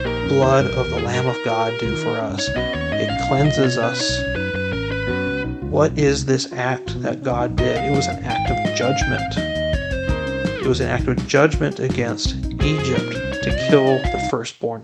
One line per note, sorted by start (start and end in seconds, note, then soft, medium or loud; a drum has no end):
0.04 0.26 A#1 medium
0.04 2.52 A#3 medium
0.04 2.53 D#4 medium
0.04 0.16 G4 medium
0.04 2.53 G4 medium
0.04 0.43 A#4 medium
0.04 2.54 A#4 medium
0.23 0.39 G2 medium
0.23 0.34 C#4 medium
0.41 0.50 D#2 medium
0.41 0.52 D#4 medium
0.41 0.61 C5 medium
0.60 0.67 G2 medium
0.60 0.71 G4 medium
0.60 0.97 A#4 medium
0.69 0.84 A#1 medium
0.78 0.88 G4 medium
0.86 1.01 D#2 medium
0.95 1.17 F4 medium
0.95 1.02 G#4 medium
1.05 1.19 G2 medium
1.15 2.18 A#4 medium
1.32 1.42 D#4 medium
1.49 1.60 F4 medium
1.67 1.78 G4 medium
1.85 1.92 C2 medium
1.85 1.96 F4 medium
1.94 2.09 D#3 medium
2.03 2.13 D#4 medium
2.21 2.32 C#4 medium
2.29 2.37 G2 medium
2.38 2.49 D#4 medium
2.38 2.57 C#5 medium
2.47 2.55 C2 medium
2.54 2.64 B1 medium
2.54 5.02 B3 medium
2.54 5.03 C#4 soft
2.54 2.78 F#4 medium
2.54 5.04 F#4 medium
2.54 5.04 B4 medium
2.54 2.73 D#5 medium
2.73 2.89 D#2 medium
2.73 2.90 C#5 medium
2.92 3.12 G#2 medium
2.92 3.03 D#4 medium
2.92 3.09 D#5 medium
3.09 3.18 B1 medium
3.09 3.21 C#4 medium
3.09 3.45 F5 medium
3.19 3.27 B1 medium
3.28 3.39 D#4 medium
3.37 3.52 B1 medium
3.45 3.57 F4 medium
3.45 3.64 D#5 medium
3.55 3.99 B2 medium
3.63 3.75 F4 medium
3.63 3.83 C#5 medium
3.82 3.93 C#4 medium
3.82 4.00 B4 medium
4.00 4.11 D#4 medium
4.00 4.35 C#5 medium
4.09 4.24 B1 medium
4.18 4.29 C#4 medium
4.26 4.34 B1 medium
4.36 4.50 F#2 medium
4.36 4.57 D#4 medium
4.36 4.52 B4 medium
4.53 4.73 F#2 medium
4.53 4.71 B4 medium
4.72 4.81 B1 medium
4.72 4.83 C#4 medium
4.72 4.91 A#4 medium
4.81 5.10 G#1 medium
4.90 5.00 C#4 medium
4.90 5.41 B4 medium
5.07 5.27 F#2 medium
5.07 7.54 B3 medium
5.07 7.55 C#4 medium
5.07 5.18 F#4 medium
5.07 7.55 F#4 medium
5.07 7.56 B4 medium
5.26 5.40 C#2 medium
5.26 5.36 C#4 medium
5.44 5.51 B1 medium
5.44 5.54 D#4 medium
5.62 5.69 C#2 medium
5.62 5.72 F4 medium
5.70 5.85 F#2 medium
5.80 5.90 F4 medium
5.89 6.03 B1 medium
5.97 6.19 D#4 medium
6.07 6.21 C#2 medium
6.33 6.43 C#4 medium
6.51 6.62 F4 medium
6.69 6.80 F#4 medium
6.86 6.94 G#1 medium
6.86 6.97 F4 medium
6.96 7.10 B2 medium
7.03 7.14 D#4 medium
7.22 7.33 C#4 medium
7.31 7.39 C#2 medium
7.40 7.51 D#4 medium
7.50 7.57 A#1 medium
7.57 7.65 G#1 medium
7.57 10.05 C4 medium
7.57 10.05 D#4 medium
7.57 7.79 F4 medium
7.57 10.06 G#4 medium
7.57 10.06 A#4 medium
7.57 7.77 D#5 medium
7.57 kick loud
7.57 closed hi-hat medium
7.75 7.90 C2 medium
7.75 8.10 F5 medium
7.75 closed hi-hat medium
7.93 8.13 F2 medium
7.93 8.05 D#4 medium
7.93 snare loud
7.93 closed hi-hat medium
8.11 8.19 G#1 medium
8.11 8.23 C#4 medium
8.11 closed hi-hat medium
8.20 8.28 G#1 medium
8.30 8.40 D#4 medium
8.30 8.46 G5 medium
8.30 snare soft
8.30 closed hi-hat medium
8.38 8.53 G#1 medium
8.46 8.58 F4 medium
8.46 8.65 F5 medium
8.46 kick medium
8.46 closed hi-hat medium
8.56 9.00 G#2 medium
8.65 8.77 F4 medium
8.65 8.81 D#5 medium
8.65 snare loud
8.65 closed hi-hat medium
8.81 8.94 C#4 medium
8.81 9.01 F5 medium
8.81 closed hi-hat medium
9.01 9.12 D#4 medium
9.01 9.18 G5 medium
9.01 kick medium
9.01 closed hi-hat medium
9.10 9.25 G#1 medium
9.18 9.30 C4 medium
9.18 9.23 F5 medium
9.18 closed hi-hat medium
9.28 9.36 G#1 medium
9.37 9.52 D#2 medium
9.37 9.59 D#4 medium
9.37 9.73 D#5 medium
9.37 snare loud
9.37 closed hi-hat medium
9.55 9.75 D#2 medium
9.55 closed hi-hat medium
9.73 9.82 G#1 medium
9.73 9.84 C4 medium
9.73 9.92 C#5 medium
9.73 kick medium
9.73 closed hi-hat medium
9.82 10.10 F1 medium
9.91 10.02 C4 medium
9.91 10.64 C5 medium
9.91 kick medium
9.91 snare soft
9.91 closed hi-hat medium
10.07 10.27 D#2 medium
10.07 12.56 C4 medium
10.07 12.56 D#4 medium
10.07 10.20 D#4 medium
10.07 12.56 G#4 medium
10.07 12.57 A#4 medium
10.07 kick loud
10.07 closed hi-hat medium
10.26 10.42 C2 medium
10.26 10.37 C#4 medium
10.26 closed hi-hat medium
10.44 10.53 G#1 medium
10.44 10.55 D#4 medium
10.44 snare loud
10.44 closed hi-hat medium
10.62 10.70 C2 medium
10.62 10.73 F4 medium
10.62 closed hi-hat medium
10.72 10.87 D#2 medium
10.81 10.92 F4 medium
10.81 closed hi-hat medium
10.90 11.05 G#1 medium
10.99 11.20 D#4 medium
10.99 kick medium
10.99 closed hi-hat medium
11.09 11.24 C2 medium
11.18 snare loud
11.18 closed hi-hat medium
11.35 11.46 C#4 medium
11.35 closed hi-hat medium
11.53 11.64 F4 medium
11.53 kick medium
11.53 closed hi-hat medium
11.71 11.82 G4 medium
11.71 closed hi-hat soft
11.89 11.96 F1 medium
11.89 12.00 F4 medium
11.89 snare loud
11.89 closed hi-hat medium
11.98 12.13 G#2 medium
12.08 12.18 D#4 medium
12.08 closed hi-hat medium
12.25 12.36 C4 medium
12.25 kick medium
12.25 closed hi-hat medium
12.34 12.41 C2 medium
12.43 12.55 D#4 medium
12.43 kick medium
12.43 closed hi-hat medium
12.51 12.59 A#1 medium
12.59 12.68 C2 loud
12.59 14.32 C4 medium
12.59 14.32 D#4 medium
12.59 12.83 F4 loud
12.59 14.32 G4 medium
12.59 12.78 G#4 medium
12.59 14.32 C5 medium
12.59 kick loud
12.59 closed hi-hat medium
12.78 12.93 F2 medium
12.78 12.95 G#4 medium
12.78 closed hi-hat medium
12.95 13.16 A#2 medium
12.95 13.08 D#4 medium
12.95 13.13 A#4 medium
12.95 snare loud
12.95 closed hi-hat medium
13.14 13.22 C2 medium
13.14 13.25 C#4 medium
13.14 13.31 C5 medium
13.14 closed hi-hat medium
13.24 13.31 C2 medium
13.32 13.43 D#4 medium
13.32 13.49 C#5 medium
13.32 closed hi-hat medium
13.42 13.56 C2 medium
13.50 13.61 F4 medium
13.50 13.94 D#5 loud
13.50 kick medium
13.50 closed hi-hat medium
13.60 14.04 C3 medium
13.68 13.79 F4 medium
13.68 snare loud
13.68 closed hi-hat medium
13.86 13.97 D#4 medium
13.86 closed hi-hat medium
13.94 14.06 C#5 loud
14.04 14.15 F4 medium
14.04 14.32 F5 medium
14.04 kick medium
14.04 closed hi-hat medium
14.13 14.28 C2 medium
14.22 14.32 D#4 medium
14.22 closed hi-hat medium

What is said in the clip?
blood of the Lamb of God do for us? It cleanses us. What is this act that God did? It was an act of judgment. It was an act of judgment against Egypt to kill the firstborn